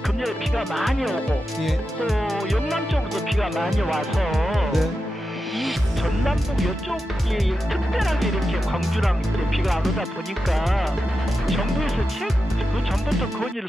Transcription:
Already playing: supersaw synth A2 E3 E4 A4, violin section C4, string section A4 E5 A5, riser
0.05 kick, closed hi-hat
0.26 violin section D4 D5, closed hi-hat
0.36 cross-stick
0.46 kick, closed hi-hat
0.57 cross-stick
0.66 closed hi-hat
0.77 cross-stick, closed hi-hat
0.87 violin section C4 C5, kick, closed hi-hat
1.07 closed hi-hat
1.18 cross-stick
1.28 violin section D4 D5, kick
1.48 closed hi-hat, open hi-hat
1.55 closed hi-hat
1.68 violin section C4 C5, kick, closed hi-hat
1.79 cross-stick
1.89 closed hi-hat
2.09 kick, closed hi-hat
2.30 closed hi-hat
2.40 closed hi-hat
2.50 violin section D4 D5, kick, closed hi-hat
2.71 closed hi-hat
2.91 kick
3.11 violin section A3 A4, closed hi-hat, open hi-hat
3.18 closed hi-hat
3.32 kick, closed hi-hat
3.36 string section G5
3.52 violin section C4 C5, closed hi-hat
3.73 kick, closed hi-hat
3.93 closed hi-hat
4.04 closed hi-hat
4.13 violin section A3 A4, kick, closed hi-hat
4.34 kick, closed hi-hat
4.54 violin section C4 C5, kick
4.75 kick, closed hi-hat, open hi-hat
4.81 closed hi-hat
4.95 reverse cymbal
5.36 high tom
5.47 high tom
5.67 mid tom
5.77 wobble bass A1, supersaw synth A3 E4 E5 A5, kick, closed hi-hat, crash, impact
5.95 detuned saw bass A1, string section A5, closed hi-hat
6.08 detuned saw bass G1, cross-stick
6.38 detuned saw bass G1, kick, closed hi-hat
6.41 closed hi-hat
6.45 closed hi-hat
6.58 snare, closed hi-hat
6.79 closed hi-hat
6.89 cross-stick
6.99 closed hi-hat
7.10 wobble bass G1, cross-stick
7.20 kick, open hi-hat
7.30 cross-stick, closed hi-hat
7.40 kick, closed hi-hat
7.51 wobble bass A1
7.60 closed hi-hat
7.71 wobble bass C2, cross-stick
8.01 detuned saw bass A#1, closed hi-hat
8.05 closed hi-hat
8.08 wobble bass A#1, closed hi-hat
8.22 snare, closed hi-hat
8.32 wobble bass A1, cross-stick
8.42 snare, closed hi-hat
8.63 closed hi-hat
8.73 detuned saw bass E2
8.83 open hi-hat
8.94 closed hi-hat
9.03 wobble bass A1, supersaw synth C6, kick, closed hi-hat
9.24 detuned saw bass A1, closed hi-hat
9.34 detuned saw bass G1, cross-stick
9.64 detuned saw bass G1, kick, closed hi-hat
9.68 closed hi-hat
9.71 closed hi-hat
9.85 snare, closed hi-hat
10.05 closed hi-hat
10.16 cross-stick
10.26 closed hi-hat
10.36 wobble bass G1, cross-stick
10.46 kick, open hi-hat
10.57 cross-stick, closed hi-hat
10.67 kick, closed hi-hat
10.77 wobble bass A1
10.87 closed hi-hat
10.98 wobble bass C2, cross-stick
11.28 detuned saw bass A#1, closed hi-hat
11.31 closed hi-hat
11.35 wobble bass E1, closed hi-hat
11.48 snare, closed hi-hat
11.59 cross-stick
11.69 snare, closed hi-hat
11.89 closed hi-hat
12.00 detuned saw bass C2
12.09 open hi-hat
12.20 closed hi-hat
12.30 wobble bass A1, supersaw synth A5, kick, closed hi-hat
12.50 detuned saw bass A1, closed hi-hat
12.61 detuned saw bass G1, cross-stick
12.91 detuned saw bass G1, kick, closed hi-hat
12.95 closed hi-hat
12.98 closed hi-hat
13.12 snare, closed hi-hat
13.32 closed hi-hat
13.43 cross-stick

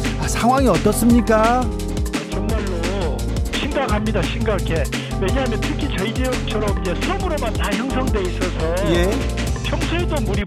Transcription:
Already playing: sub bass G1, tine electric piano C3 A3 B3 G4 A4
0.05 snare, closed hi-hat, shaker
0.14 snare
0.20 tine electric piano C3 A3 B3 A4, kick, closed hi-hat, open hi-hat
0.40 closed hi-hat, shaker
0.49 snare, shaker
0.57 kick, closed hi-hat
0.66 snare, shaker
0.75 sub bass E1, snare, closed hi-hat, shaker
0.84 snare
0.91 tine electric piano C3 A3 B3 G4, closed hi-hat
1.01 snare
1.08 sub bass F1, tine electric piano F3 G#3 D#4, kick, closed hi-hat, shaker
1.12 tine electric piano G4
1.19 cross-stick
1.27 cross-stick, closed hi-hat
1.36 snare
1.44 snare, closed hi-hat, shaker
1.60 tine electric piano F3 G#3 D#4 G#4, kick, closed hi-hat
1.71 closed hi-hat
1.80 closed hi-hat, shaker
1.88 snare, shaker
1.97 kick, closed hi-hat
2.06 cross-stick, closed hi-hat, shaker
2.14 snare, closed hi-hat, shaker
2.23 closed hi-hat
2.31 sub bass G1, tine electric piano F3 G#3 D#4 G4, closed hi-hat
2.47 tine electric piano G3 A#3 F4, kick, closed hi-hat, shaker
2.51 tine electric piano A4
2.58 cross-stick, snare
2.67 cross-stick, closed hi-hat, open hi-hat
2.76 closed hi-hat
2.84 snare, closed hi-hat, shaker
2.93 snare
3.00 tine electric piano G3 A#3 F4, kick, closed hi-hat, open hi-hat
3.04 tine electric piano A#4
3.19 sub bass A1, closed hi-hat, shaker
3.27 snare, shaker
3.36 sub bass D1, kick, closed hi-hat
3.45 snare, shaker
3.54 snare, closed hi-hat, shaker
3.63 kick, snare
3.70 tine electric piano G3 A#3 F4 A4, closed hi-hat
3.80 snare
3.87 sub bass A1, tine electric piano C3 A3 B3 G4, kick, closed hi-hat, shaker
3.98 cross-stick
4.06 cross-stick, closed hi-hat
4.15 snare
4.24 snare, closed hi-hat, shaker
4.39 tine electric piano C3 A3 B3 A4, kick, closed hi-hat
4.50 closed hi-hat
4.59 closed hi-hat, shaker
4.67 snare, shaker
4.76 kick, closed hi-hat
4.85 cross-stick, closed hi-hat, shaker
4.93 snare, closed hi-hat, shaker
5.03 closed hi-hat
5.10 sub bass G1, tine electric piano C3 A3 B3 G4, closed hi-hat
5.27 tine electric piano C3 A3 B3 G4, kick, closed hi-hat, shaker
5.37 cross-stick, snare
5.46 cross-stick, closed hi-hat, open hi-hat
5.54 closed hi-hat
5.63 snare, closed hi-hat, shaker
5.72 snare
5.79 tine electric piano C3 A3 B3 A4, kick, closed hi-hat, open hi-hat
5.98 closed hi-hat, shaker
6.07 snare, shaker
6.16 kick, closed hi-hat
6.24 snare, shaker
6.33 sub bass E1, snare, closed hi-hat, shaker
6.42 snare
6.50 tine electric piano C3 A3 B3 G4, closed hi-hat
6.60 snare
6.66 sub bass F1, tine electric piano F3 G#3 D#4 G4, kick, closed hi-hat, shaker
6.77 cross-stick
6.85 cross-stick, closed hi-hat
6.94 snare
7.03 snare, closed hi-hat, shaker
7.18 tine electric piano F3 G#3 D#4 G#4, kick, closed hi-hat
7.30 closed hi-hat
7.38 closed hi-hat, shaker
7.46 snare, shaker
7.55 kick, closed hi-hat
7.63 cross-stick, closed hi-hat, shaker
7.72 snare, closed hi-hat, shaker
7.81 closed hi-hat
7.89 sub bass G1, tine electric piano F3 G#3 D#4 G4, closed hi-hat
7.99 snare
8.05 tine electric piano G3 A#3 F4, kick, closed hi-hat, shaker
8.09 tine electric piano A4
8.16 cross-stick, snare
8.25 cross-stick, closed hi-hat, open hi-hat
8.34 closed hi-hat
8.42 snare, closed hi-hat, shaker
8.52 snare
8.59 tine electric piano G3 A#3 F4 A#4, kick, cross-stick, closed hi-hat, open hi-hat
8.77 closed hi-hat, shaker
8.86 snare, shaker
8.94 sub bass A#1, tine electric piano G3 A#3 F4 C5, kick, closed hi-hat
9.01 tine electric piano G3 A#3 F4, snare, shaker
9.06 tine electric piano A4
9.12 snare, closed hi-hat, shaker
9.21 kick, snare, shaker
9.29 closed hi-hat, shaker
9.38 snare
9.45 sub bass A1, tine electric piano C3 A3 B3 G4, kick, closed hi-hat, crash, shaker
9.56 cross-stick
9.64 cross-stick, closed hi-hat
9.73 snare
9.82 snare, closed hi-hat, shaker
9.97 tine electric piano C3 A3 B3 A4, kick, closed hi-hat
10.08 closed hi-hat
10.17 closed hi-hat, shaker
10.26 snare, shaker
10.33 kick, closed hi-hat

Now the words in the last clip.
아, 상황이 어떻습니까? 아, 정말로 심각합니다. 심각해. 왜냐하면 특히 저희 지역처럼 이제 섬으로만 다 형성돼 있어서 예. 평소에도 물이